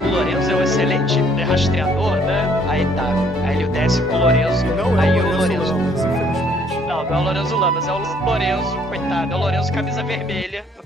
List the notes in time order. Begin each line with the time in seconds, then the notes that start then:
Already playing: B1 B2 D4 E4
0.04 B3
0.13 G3 D4 E4 F#4 D5
0.24 D4
0.32 C#2 C#3 C#4 F#4 C#5
0.42 A3
0.52 C#4
0.62 F#4
0.71 A3 F#4 G#4 A4
0.81 C#5
0.89 F#4 F#5
1.00 A5
1.08 C#2 C#3 G#3 F4
1.18 G#3
1.28 C#4
1.38 F4
1.47 F#1 F#2 A3 C#4 F#4 C#5
1.66 C#3 A3 C#4 F#4 E5
1.85 F#1 F#2 A3 C#4 F#4 A4 F#5
2.03 A3 C#4 F#4 D5
2.21 F#1 F#2 A3 C#4 F#4 A4 B4 E5
2.42 A3 C#4 F#4
2.60 F#1 F#2 D4 F#4 A4 D5
2.78 F#3 D4 F#4 A4
2.97 F#1 F#2 A3 D4 F#4 A4 B4
3.16 D4 F#4 A4
3.34 F#1 F#2 D4 F#4 A4
3.53 D4 F#4 A4
3.72 B1 B2 D4 F#4 G#4 B4
3.91 F#3 D4 F#4 B4
4.09 B1 B2 B3 D4 F#4 B4 E5
4.28 D4 F#4 B4
4.47 B1 B2 D4 F#4 B4 D5
4.65 D4 F#4 B4
4.83 F#1 F#2 C#4 F#4 A4 C#5
5.03 C#3 C#4 F#4 A4
5.20 F#1 F#2 A3 C#4 F#4 A4
5.40 C#4 F#4 A4
5.58 F#1 F#2 C#4 F#4 A4 C#5
5.78 C#4 F#4 A4
5.96 E1 E2 E3 G#4 E5
6.14 E4 G#5
6.33 G#3 C#4 E4 G#4 C#5 A5
6.53 G#4
6.70 C#4 G#4 C#5 G#5
6.89 G#4 E5
7.08 D2 D3 B4 F#5
7.26 D4 A5
7.45 B3 D4 F#4 B4 B5
7.64 F#4
7.81 D4 F#4 B4 D5 A5
8.01 F#4
8.19 B1 B2 D5 F#5
8.38 F#3
8.57 A3 D4 F#4 A4 B5
8.75 F#4 A5
8.94 C#2 C#3 C#4 F4 B4 C#5 G#5
9.13 F4 C#5
9.32 F#1 F#2 A4 F#5
9.40 E5
9.47 F#5
9.51 C#3
9.71 A3 C#4 F#4 A4
9.89 B3 F#4
10.09 A3 C#4 F#4 A4 C#5
10.28 F#2 G#3 F#4
10.33 A3
10.38 F#4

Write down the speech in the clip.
O Lorenzo é um excelente rastreador, né? Aí tá. Aí ele desce com o Lorenzo. E não é aí o Lorenzo Lamas, infelizmente. Não, não é o Lorenzo Lamas, é o Lorenzo, coitado. É o Lorenzo camisa vermelha.